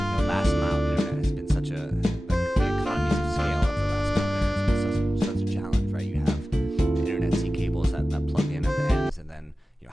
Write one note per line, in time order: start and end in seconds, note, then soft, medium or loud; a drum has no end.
0.00 0.28 G2 medium
0.00 0.15 A#3 medium
0.00 0.15 D4 medium
0.00 0.15 F4 medium
0.00 0.22 F4 medium
0.00 0.15 A4 medium
0.18 0.45 A#3 soft
0.18 0.45 D4 soft
0.18 1.22 D4 medium
0.18 0.44 F4 soft
0.18 0.44 A4 medium
0.18 kick medium
0.18 closed hi-hat medium
0.33 0.44 G2 medium
0.44 0.68 D2 medium
0.44 2.53 C4 medium
0.44 2.53 E4 medium
0.44 2.53 F4 medium
0.44 2.53 A4 medium
0.44 kick loud
0.44 closed hi-hat medium
0.60 snare soft
0.71 0.94 D2 medium
0.71 closed hi-hat medium
0.97 snare medium
0.97 closed hi-hat medium
1.12 1.35 D3 medium
1.23 kick medium
1.23 closed hi-hat medium
1.38 muted fingered electric bass stroke soft
1.50 1.86 D3 medium
1.50 kick loud
1.50 closed hi-hat medium
1.77 closed hi-hat medium
1.91 2.14 A1 medium
2.03 snare loud
2.03 closed hi-hat medium
2.30 2.42 F2 medium
2.30 2.57 C5 medium
2.30 kick medium
2.30 closed hi-hat medium
2.56 2.79 G1 medium
2.56 4.64 A#3 medium
2.56 4.64 D4 medium
2.56 2.67 D4 medium
2.56 4.64 F4 medium
2.56 2.84 G4 medium
2.56 4.64 A4 medium
2.56 kick loud
2.56 closed hi-hat medium
2.83 2.93 C4 medium
2.83 2.94 D4 medium
2.83 3.36 F4 medium
2.83 closed hi-hat medium
2.97 3.31 D2 medium
3.10 snare loud
3.10 closed hi-hat medium
3.36 3.59 D2 medium
3.36 3.46 C4 medium
3.36 3.46 D4 medium
3.36 3.67 F4 medium
3.36 closed hi-hat medium
3.62 5.18 D4 loud
3.62 kick loud
3.62 closed hi-hat medium
3.77 4.10 G1 medium
3.89 closed hi-hat medium
4.15 4.51 G2 medium
4.15 snare loud
4.15 closed hi-hat medium
4.41 kick medium
4.41 closed hi-hat medium
4.56 4.90 G2 medium
4.68 6.49 A#3 medium
4.68 6.49 D4 medium
4.68 6.49 F4 medium
4.68 6.49 A#4 medium
4.68 kick loud
4.68 closed hi-hat medium
4.94 5.18 G1 medium
4.94 closed hi-hat medium
5.20 snare loud
5.20 closed hi-hat medium
5.35 5.58 G2 medium
5.47 closed hi-hat medium
5.61 muted fingered electric bass stroke soft
5.73 6.09 G2 medium
5.73 kick loud
5.73 closed hi-hat medium
5.99 closed hi-hat medium
6.14 6.37 D2 medium
6.26 snare loud
6.26 closed hi-hat medium
6.52 6.65 C2 medium
6.52 6.79 A#3 medium
6.52 6.79 D4 medium
6.52 6.79 F4 medium
6.52 6.79 A4 medium
6.52 kick medium
6.52 closed hi-hat medium
6.79 7.02 D2 medium
6.79 8.86 C4 medium
6.79 8.86 E4 medium
6.79 8.86 F4 medium
6.79 8.86 A4 medium
6.79 kick loud
6.79 closed hi-hat medium
6.95 snare soft
7.05 closed hi-hat medium
7.20 7.53 A1 medium
7.31 snare medium
7.31 closed hi-hat medium
7.58 7.81 A1 medium
7.58 closed hi-hat medium
7.84 kick loud
7.84 closed hi-hat medium
7.98 8.32 D2 medium
8.10 closed hi-hat medium
8.37 8.73 D3 medium
8.37 snare loud
8.37 closed hi-hat medium
8.63 8.94 C5 medium
8.63 kick medium
8.63 closed hi-hat medium
8.78 9.10 D3 medium
8.89 9.10 C4 medium
8.89 9.10 F4 medium
8.89 9.10 G4 medium
8.89 9.10 A4 medium
8.89 9.10 E5 medium
8.89 kick loud
8.89 closed hi-hat medium
9.05 snare soft